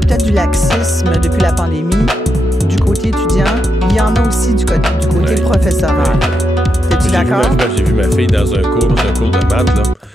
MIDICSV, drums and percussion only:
0, 0, Header, 1, 2, 480
1, 0, Start_track
1, 0, Key_signature, 2, "minor"
1, 0, Tempo, 344828
1, 29, Time_signature, 4, 2, 24, 8
1, 13836, End_track
2, 0, Start_track
2, 0, Title_t, "Drums"
2, 31, Note_on_c, 9, 36, 127
2, 156, Note_on_c, 9, 45, 53
2, 156, Note_on_c, 9, 46, 35
2, 170, Note_off_c, 9, 36, 0
2, 273, Note_on_c, 9, 42, 84
2, 295, Note_off_c, 9, 45, 0
2, 295, Note_off_c, 9, 46, 0
2, 390, Note_on_c, 9, 36, 64
2, 412, Note_off_c, 9, 42, 0
2, 530, Note_off_c, 9, 36, 0
2, 751, Note_on_c, 9, 42, 68
2, 874, Note_on_c, 9, 45, 81
2, 890, Note_off_c, 9, 42, 0
2, 994, Note_on_c, 9, 39, 127
2, 1013, Note_off_c, 9, 45, 0
2, 1116, Note_off_c, 9, 39, 0
2, 1116, Note_on_c, 9, 39, 39
2, 1235, Note_on_c, 9, 42, 79
2, 1255, Note_off_c, 9, 39, 0
2, 1374, Note_off_c, 9, 42, 0
2, 1590, Note_on_c, 9, 36, 110
2, 1715, Note_on_c, 9, 42, 69
2, 1729, Note_off_c, 9, 36, 0
2, 1835, Note_on_c, 9, 46, 33
2, 1855, Note_off_c, 9, 42, 0
2, 1950, Note_on_c, 9, 36, 127
2, 1974, Note_off_c, 9, 46, 0
2, 2073, Note_on_c, 9, 42, 37
2, 2073, Note_on_c, 9, 45, 51
2, 2089, Note_off_c, 9, 36, 0
2, 2190, Note_off_c, 9, 42, 0
2, 2190, Note_on_c, 9, 42, 82
2, 2212, Note_off_c, 9, 45, 0
2, 2329, Note_off_c, 9, 42, 0
2, 2672, Note_on_c, 9, 42, 67
2, 2789, Note_on_c, 9, 45, 78
2, 2811, Note_off_c, 9, 42, 0
2, 2908, Note_on_c, 9, 39, 127
2, 2928, Note_off_c, 9, 45, 0
2, 3047, Note_off_c, 9, 39, 0
2, 3147, Note_on_c, 9, 42, 82
2, 3147, Note_on_c, 9, 45, 60
2, 3267, Note_off_c, 9, 45, 0
2, 3267, Note_on_c, 9, 45, 79
2, 3267, Note_on_c, 9, 46, 36
2, 3286, Note_off_c, 9, 42, 0
2, 3406, Note_off_c, 9, 45, 0
2, 3406, Note_off_c, 9, 46, 0
2, 3506, Note_on_c, 9, 46, 34
2, 3626, Note_on_c, 9, 42, 68
2, 3646, Note_off_c, 9, 46, 0
2, 3765, Note_off_c, 9, 42, 0
2, 3866, Note_on_c, 9, 36, 127
2, 3992, Note_on_c, 9, 45, 49
2, 3992, Note_on_c, 9, 46, 35
2, 4005, Note_off_c, 9, 36, 0
2, 4112, Note_on_c, 9, 42, 79
2, 4132, Note_off_c, 9, 45, 0
2, 4132, Note_off_c, 9, 46, 0
2, 4227, Note_on_c, 9, 36, 66
2, 4252, Note_off_c, 9, 42, 0
2, 4367, Note_off_c, 9, 36, 0
2, 4587, Note_on_c, 9, 42, 63
2, 4709, Note_on_c, 9, 45, 76
2, 4726, Note_off_c, 9, 42, 0
2, 4827, Note_on_c, 9, 39, 126
2, 4848, Note_off_c, 9, 45, 0
2, 4949, Note_off_c, 9, 39, 0
2, 4949, Note_on_c, 9, 39, 39
2, 5067, Note_on_c, 9, 42, 76
2, 5088, Note_off_c, 9, 39, 0
2, 5206, Note_off_c, 9, 42, 0
2, 5428, Note_on_c, 9, 36, 110
2, 5547, Note_on_c, 9, 42, 64
2, 5567, Note_off_c, 9, 36, 0
2, 5668, Note_on_c, 9, 46, 34
2, 5686, Note_off_c, 9, 42, 0
2, 5787, Note_on_c, 9, 36, 119
2, 5807, Note_off_c, 9, 46, 0
2, 5910, Note_on_c, 9, 42, 34
2, 5910, Note_on_c, 9, 45, 51
2, 5927, Note_off_c, 9, 36, 0
2, 6027, Note_off_c, 9, 42, 0
2, 6027, Note_on_c, 9, 42, 74
2, 6049, Note_off_c, 9, 45, 0
2, 6166, Note_off_c, 9, 42, 0
2, 6507, Note_on_c, 9, 42, 62
2, 6629, Note_on_c, 9, 45, 74
2, 6646, Note_off_c, 9, 42, 0
2, 6750, Note_on_c, 9, 39, 121
2, 6768, Note_off_c, 9, 45, 0
2, 6889, Note_off_c, 9, 39, 0
2, 6990, Note_on_c, 9, 42, 75
2, 6990, Note_on_c, 9, 45, 60
2, 7113, Note_off_c, 9, 45, 0
2, 7113, Note_on_c, 9, 45, 74
2, 7113, Note_on_c, 9, 46, 37
2, 7130, Note_off_c, 9, 42, 0
2, 7190, Note_off_c, 9, 45, 0
2, 7190, Note_on_c, 9, 45, 58
2, 7253, Note_off_c, 9, 46, 0
2, 7273, Note_off_c, 9, 45, 0
2, 7273, Note_on_c, 9, 45, 48
2, 7353, Note_on_c, 9, 46, 36
2, 7413, Note_off_c, 9, 45, 0
2, 7471, Note_on_c, 9, 42, 64
2, 7492, Note_off_c, 9, 46, 0
2, 7610, Note_off_c, 9, 42, 0
2, 7705, Note_on_c, 9, 36, 121
2, 7829, Note_on_c, 9, 45, 52
2, 7829, Note_on_c, 9, 46, 37
2, 7844, Note_off_c, 9, 36, 0
2, 7948, Note_on_c, 9, 42, 76
2, 7968, Note_off_c, 9, 45, 0
2, 7968, Note_off_c, 9, 46, 0
2, 8065, Note_on_c, 9, 36, 62
2, 8087, Note_off_c, 9, 42, 0
2, 8204, Note_off_c, 9, 36, 0
2, 8424, Note_on_c, 9, 42, 62
2, 8545, Note_on_c, 9, 45, 77
2, 8563, Note_off_c, 9, 42, 0
2, 8663, Note_on_c, 9, 39, 122
2, 8684, Note_off_c, 9, 45, 0
2, 8788, Note_off_c, 9, 39, 0
2, 8788, Note_on_c, 9, 39, 36
2, 8907, Note_on_c, 9, 42, 72
2, 8927, Note_off_c, 9, 39, 0
2, 9046, Note_off_c, 9, 42, 0
2, 9262, Note_on_c, 9, 36, 105
2, 9387, Note_on_c, 9, 42, 65
2, 9401, Note_off_c, 9, 36, 0
2, 9505, Note_on_c, 9, 46, 36
2, 9526, Note_off_c, 9, 42, 0
2, 9620, Note_on_c, 9, 36, 121
2, 9644, Note_off_c, 9, 46, 0
2, 9747, Note_on_c, 9, 42, 37
2, 9747, Note_on_c, 9, 45, 54
2, 9760, Note_off_c, 9, 36, 0
2, 9867, Note_off_c, 9, 42, 0
2, 9867, Note_on_c, 9, 42, 80
2, 9886, Note_off_c, 9, 45, 0
2, 10006, Note_off_c, 9, 42, 0
2, 10346, Note_on_c, 9, 42, 63
2, 10463, Note_on_c, 9, 45, 80
2, 10485, Note_off_c, 9, 42, 0
2, 10583, Note_on_c, 9, 39, 117
2, 10602, Note_off_c, 9, 45, 0
2, 10722, Note_off_c, 9, 39, 0
2, 10820, Note_on_c, 9, 42, 75
2, 10942, Note_on_c, 9, 45, 83
2, 10942, Note_on_c, 9, 46, 38
2, 10959, Note_off_c, 9, 42, 0
2, 11082, Note_off_c, 9, 45, 0
2, 11082, Note_off_c, 9, 46, 0
2, 11181, Note_on_c, 9, 46, 39
2, 11302, Note_on_c, 9, 42, 64
2, 11321, Note_off_c, 9, 46, 0
2, 11442, Note_off_c, 9, 42, 0
2, 11539, Note_on_c, 9, 36, 118
2, 11662, Note_on_c, 9, 45, 54
2, 11662, Note_on_c, 9, 46, 38
2, 11678, Note_off_c, 9, 36, 0
2, 11785, Note_off_c, 9, 46, 0
2, 11785, Note_on_c, 9, 46, 37
2, 11801, Note_off_c, 9, 45, 0
2, 11901, Note_on_c, 9, 36, 61
2, 11925, Note_off_c, 9, 46, 0
2, 12040, Note_off_c, 9, 36, 0
2, 12263, Note_on_c, 9, 42, 67
2, 12383, Note_on_c, 9, 45, 82
2, 12402, Note_off_c, 9, 42, 0
2, 12502, Note_on_c, 9, 39, 116
2, 12522, Note_off_c, 9, 45, 0
2, 12623, Note_off_c, 9, 39, 0
2, 12623, Note_on_c, 9, 39, 37
2, 12743, Note_on_c, 9, 42, 79
2, 12763, Note_off_c, 9, 39, 0
2, 12882, Note_off_c, 9, 42, 0
2, 13103, Note_on_c, 9, 36, 103
2, 13223, Note_on_c, 9, 42, 67
2, 13242, Note_off_c, 9, 36, 0
2, 13347, Note_on_c, 9, 46, 36
2, 13362, Note_off_c, 9, 42, 0
2, 13463, Note_on_c, 9, 36, 121
2, 13487, Note_off_c, 9, 46, 0
2, 13585, Note_on_c, 9, 42, 38
2, 13585, Note_on_c, 9, 45, 56
2, 13602, Note_off_c, 9, 36, 0
2, 13705, Note_off_c, 9, 42, 0
2, 13705, Note_on_c, 9, 42, 81
2, 13725, Note_off_c, 9, 45, 0
2, 13836, Note_off_c, 9, 42, 0
2, 13836, End_track
0, 0, End_of_file